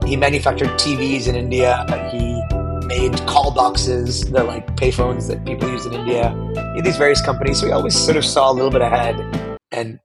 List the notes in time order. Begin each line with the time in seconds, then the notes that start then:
0.02 E1 D4 F#4 G4 B4, kick, closed hi-hat
0.33 closed hi-hat
0.49 D4 F#4 G4 B4
0.64 E3 B3 D4 G4 D5, snare, closed hi-hat
0.95 B4, closed hi-hat
1.12 D4 F#4 G4 D5
1.26 E1, kick, closed hi-hat
1.57 E5, closed hi-hat
1.88 E3 B3 D4 G4 E5, snare, closed hi-hat
2.20 E1, kick, closed hi-hat
2.50 E1 D4 F#4 G4 B4, kick, closed hi-hat
2.82 closed hi-hat
2.98 D4 F#4 G4 B4, kick
3.13 E3 B3 D4 G4, snare, closed hi-hat
3.44 kick, closed hi-hat
3.60 D4 F#4 G4 B4
3.75 E1, kick, closed hi-hat
4.06 snare, closed hi-hat
4.22 kick, snare
4.37 E3 B3 D4 G4, snare, closed hi-hat
4.68 E1, high tom
4.84 kick
4.98 A1 A2 G3 C4 E4 G4 B4, kick, closed hi-hat
5.30 closed hi-hat
5.45 C4 E4 G4 C5
5.61 A2 G3 C4 E4 D5, snare, closed hi-hat
5.93 A4, closed hi-hat
6.08 G3 C4 E4 G4 B4, snare
6.23 A1, kick, closed hi-hat
6.55 E5, snare, closed hi-hat
6.85 A2 G3 C4 E4 E5, snare, closed hi-hat
7.16 A1, kick, closed hi-hat
7.47 A1 C4 E4 G4 B4, kick, closed hi-hat
7.79 closed hi-hat
7.94 C4 E4 G4 B4
8.09 A2 G3 C4 E4, snare, closed hi-hat
8.41 closed hi-hat
8.56 G3 C4 E4 G4 B4
8.71 A1 D5, kick, closed hi-hat
9.03 A4, closed hi-hat
9.33 A2 G3 C4 E4, snare, closed hi-hat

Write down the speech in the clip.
he manufactured TVs in India. He made call boxes, the like payphones that people use in India these various companies. So he always sort of saw a little bit ahead and